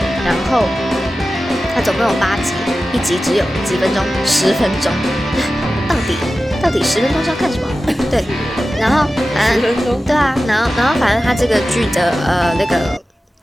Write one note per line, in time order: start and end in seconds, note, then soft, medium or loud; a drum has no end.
0.01 0.12 C2 loud
0.01 0.30 C3 medium
0.01 0.29 G3 loud
0.01 0.29 C4 loud
0.01 0.16 E4 medium
0.01 0.18 E5 loud
0.01 kick loud
0.01 crash loud
0.15 0.28 C2 medium
0.15 0.31 G4 medium
0.15 0.32 G5 loud
0.15 crash medium
0.29 0.53 C2 loud
0.29 0.59 C3 medium
0.29 0.59 G3 medium
0.29 0.60 C4 loud
0.29 0.46 F#4 medium
0.29 0.48 F#5 loud
0.29 snare loud
0.29 crash loud
0.46 1.02 E4 medium
0.46 1.06 E5 loud
0.46 kick medium
0.46 crash medium
0.60 0.72 C2 loud
0.60 0.91 C3 loud
0.60 0.91 G3 loud
0.60 0.90 C4 loud
0.60 kick loud
0.60 crash medium
0.76 0.88 C2 medium
0.76 crash medium
0.91 1.02 C2 loud
0.91 1.19 C3 medium
0.91 1.19 G3 medium
0.91 1.20 C4 medium
0.91 snare loud
0.91 crash medium
1.05 1.16 E1 medium
1.05 kick medium
1.05 crash medium
1.19 1.31 F1 loud
1.19 1.50 F2 medium
1.19 1.48 C3 loud
1.19 1.49 F3 loud
1.19 1.33 G4 medium
1.19 1.34 G5 medium
1.19 kick loud
1.19 crash medium
1.34 1.46 F1 medium
1.34 1.47 F4 medium
1.34 1.47 F5 loud
1.34 crash medium
1.48 1.61 F1 loud
1.48 1.77 F2 medium
1.48 1.78 C3 medium
1.48 1.79 F3 loud
1.48 1.63 F4 medium
1.48 1.63 F5 loud
1.48 snare loud
1.48 crash medium
1.64 1.75 F1 medium
1.64 1.78 E4 medium
1.64 1.78 E5 medium
1.64 kick medium
1.64 crash medium
1.79 1.90 F1 loud
1.79 2.07 F2 medium
1.79 2.06 C3 medium
1.79 2.06 F3 loud
1.79 1.94 D4 medium
1.79 1.96 D5 loud
1.79 kick loud
1.79 crash medium
1.94 2.05 C2 loud
1.94 2.09 C4 medium
1.94 2.10 C5 loud
1.94 crash medium
2.07 2.19 C2 loud
2.07 2.36 F2 medium
2.07 2.37 C3 medium
2.07 2.37 F3 medium
2.07 2.23 E4 medium
2.07 2.23 E5 medium
2.07 snare loud
2.07 crash medium
2.23 2.34 F1 loud
2.23 2.79 F4 medium
2.23 2.78 F5 medium
2.23 kick medium
2.23 crash medium
2.37 2.49 F1 loud
2.37 2.66 F2 medium
2.37 2.66 C3 medium
2.37 2.65 F3 loud
2.37 kick loud
2.37 crash medium
2.53 2.64 F1 medium
2.53 crash medium
2.66 2.96 F2 medium
2.66 2.90 F2 medium
2.66 2.97 C3 medium
2.66 2.97 F3 loud
2.66 snare loud
2.66 crash medium
2.81 kick medium
2.81 crash medium
2.96 3.08 F1 loud
2.96 3.26 F2 loud
2.96 3.26 C3 loud
2.96 3.25 F3 loud
2.96 kick loud
2.96 crash medium
3.11 3.23 F1 loud
3.11 crash medium
3.26 3.37 F1 loud
3.26 3.55 F2 medium
3.26 3.54 C3 medium
3.26 3.55 F3 medium
3.26 snare loud
3.26 crash loud
3.41 3.52 D1 medium
3.41 kick medium
3.41 crash medium
3.55 3.67 C2 loud
3.55 3.85 C3 medium
3.55 3.85 G3 loud
3.55 3.70 A3 medium
3.55 3.84 C4 loud
3.55 3.70 A4 loud
3.55 kick loud
3.55 crash medium
3.70 3.81 C2 loud
3.70 3.98 B3 medium
3.70 4.00 B4 medium
3.70 crash medium
3.85 3.97 C2 loud
3.85 4.13 C3 medium
3.85 4.13 G3 loud
3.85 4.14 C4 loud
3.85 snare loud
3.85 crash medium
4.00 4.11 C2 medium
4.00 4.28 C4 medium
4.00 4.28 C5 medium
4.00 kick medium
4.00 crash medium
4.14 4.26 C2 loud
4.14 4.43 C3 medium
4.14 4.43 G3 loud
4.14 4.42 C4 loud
4.14 kick loud
4.14 crash medium
4.29 4.41 G1 loud
4.29 4.43 D4 medium
4.29 4.45 D5 loud
4.29 crash medium
4.43 4.56 G1 medium
4.43 4.73 C3 medium
4.43 4.73 G3 medium
4.43 4.72 C4 medium
4.43 4.58 E4 medium
4.43 4.59 E5 loud
4.43 snare loud
4.43 crash medium
4.58 4.70 C2 loud
4.58 5.58 D4 medium
4.58 5.58 D5 medium
4.58 kick medium
4.58 crash medium
4.73 4.85 D1 loud
4.73 5.03 D2 medium
4.73 5.03 A2 loud
4.73 5.02 D3 loud
4.73 kick loud
4.73 crash loud
4.89 5.00 D1 loud
4.89 crash medium
5.03 5.32 D2 medium
5.03 5.26 D2 loud
5.03 5.32 A2 loud
5.03 5.33 D3 loud
5.03 snare loud
5.03 crash loud
5.18 kick medium
5.18 crash medium
5.32 5.44 D1 loud
5.32 5.62 D2 loud
5.32 5.61 A2 loud
5.32 5.61 D3 loud
5.32 kick loud
5.32 snare medium
5.48 5.59 D1 medium
5.62 5.74 D1 loud
5.62 5.90 D2 medium
5.62 5.90 A2 medium
5.62 5.91 D3 medium
5.62 mid tom loud
5.76 5.88 C2 medium
5.76 floor tom medium
5.91 6.11 D1 loud
5.91 6.20 D2 medium
5.91 6.21 A2 medium
5.91 6.21 D3 loud
5.91 kick loud
5.91 crash loud
6.21 6.31 D1 medium
6.21 6.35 D2 medium
6.21 6.35 A2 medium
6.21 6.36 A4 medium
6.21 snare loud
6.21 open hi-hat medium
6.36 6.46 D1 medium
6.36 6.53 C5 medium
6.36 kick medium
6.51 6.60 D1 loud
6.51 6.65 D2 medium
6.51 6.65 A2 medium
6.51 6.66 D5 medium
6.51 kick medium
6.51 open hi-hat medium
6.66 6.75 D1 medium
6.66 6.81 F5 medium
6.66 kick medium
6.80 6.90 D1 medium
6.80 7.09 D2 medium
6.80 7.10 A2 medium
6.80 7.10 D3 medium
6.80 6.96 D5 medium
6.80 snare loud
6.80 open hi-hat medium
6.95 7.05 F#1 medium
6.95 7.10 F5 medium
7.09 7.29 G1 medium
7.09 7.39 G2 medium
7.09 7.39 D3 medium
7.09 7.40 G3 medium
7.09 7.69 B4 loud
7.09 kick loud
7.09 open hi-hat medium
7.40 7.50 G1 medium
7.40 7.53 G2 medium
7.40 7.53 D3 medium
7.40 snare loud
7.40 open hi-hat medium
7.55 7.64 D1 medium
7.55 kick medium
7.70 7.89 G1 loud
7.70 7.83 G2 medium
7.70 7.84 D3 medium
7.70 kick loud
7.70 open hi-hat medium
7.84 kick medium
7.98 8.13 E1 loud
7.98 8.13 G2 medium
7.98 8.13 D3 medium
7.98 snare loud
7.98 open hi-hat medium
8.13 8.23 D1 medium
8.13 kick loud
8.13 crash medium
8.27 8.46 D1 loud
8.27 8.57 D2 medium
8.27 8.57 A2 medium
8.27 8.58 D3 medium
8.57 8.67 D1 loud
8.57 8.71 D2 medium
8.57 8.72 A2 medium
8.57 8.73 D5 loud
8.57 snare loud
8.57 open hi-hat medium
8.72 8.82 D1 loud
8.72 9.02 F5 medium
8.72 kick medium
8.86 8.97 D1 loud
8.86 9.01 D2 medium
8.86 9.01 A2 medium
8.86 kick loud
8.86 open hi-hat medium
9.02 9.11 D1 loud
9.02 9.18 D5 medium
9.02 kick medium
9.16 9.26 D1 loud
9.16 9.46 D2 medium
9.16 9.46 A2 medium
9.16 9.46 D3 medium
9.16 9.32 C5 medium
9.16 snare loud
9.16 open hi-hat medium
9.32 9.41 D2 medium
9.32 9.47 A4 loud
9.46 9.66 F1 loud
9.46 9.75 F2 medium
9.46 9.76 C3 medium
9.46 9.76 F3 loud
9.46 kick loud
9.46 open hi-hat medium
9.76 9.86 F1 loud
9.76 9.90 F2 medium
9.76 9.90 C3 medium
9.76 snare loud
9.76 open hi-hat medium
9.91 10.01 C2 medium
9.91 kick medium
10.06 10.25 F1 loud
10.06 10.20 F2 medium
10.06 10.20 C3 medium
10.06 kick medium
10.06 open hi-hat medium
10.21 kick medium
10.35 10.45 D1 medium
10.35 10.49 F2 medium
10.35 10.49 C3 medium
10.35 snare loud
10.35 open hi-hat medium
10.50 10.59 F1 medium
10.65 10.84 D1 medium
10.65 10.94 D2 medium
10.65 10.94 A2 medium
10.65 10.95 D3 medium
10.65 kick loud
10.65 crash loud
10.94 11.04 D1 medium
10.94 11.08 D2 medium
10.94 11.08 A2 loud
10.94 11.10 D5 medium
10.94 snare loud
10.94 open hi-hat medium
11.09 11.19 D1 medium
11.09 11.38 F5 medium
11.09 kick medium
11.24 11.33 D1 loud
11.24 11.38 D2 medium
11.24 11.38 A2 medium
11.24 kick loud
11.24 open hi-hat medium
11.39 11.48 D1 medium
11.39 11.54 D5 loud
11.39 kick medium
11.53 11.63 D1 loud
11.53 11.82 D2 medium
11.53 11.82 A2 medium
11.53 11.82 D3 medium
11.53 11.68 C5 medium
11.53 snare loud
11.53 open hi-hat medium
11.68 11.77 D2 medium
11.68 11.83 F#4 medium
11.82 12.01 G1 medium
11.82 12.12 G2 medium
11.82 12.12 D3 loud
11.82 12.12 G3 medium
11.82 kick loud
11.82 open hi-hat medium
12.12 12.22 G1 medium
12.12 12.26 G2 medium
12.12 12.26 D3 medium
12.12 snare loud
12.12 open hi-hat medium
12.27 12.36 D1 loud
12.27 kick medium
12.40 12.60 G1 loud
12.40 12.55 G2 medium
12.40 12.56 D3 medium
12.40 12.71 A5 loud
12.40 kick loud
12.40 open hi-hat medium
12.56 kick medium
12.70 12.80 C#2 medium
12.70 12.85 G2 medium
12.70 12.85 D3 medium
12.70 12.97 F5 medium
12.70 snare loud
12.70 open hi-hat medium
12.85 12.95 D1 medium
12.85 kick loud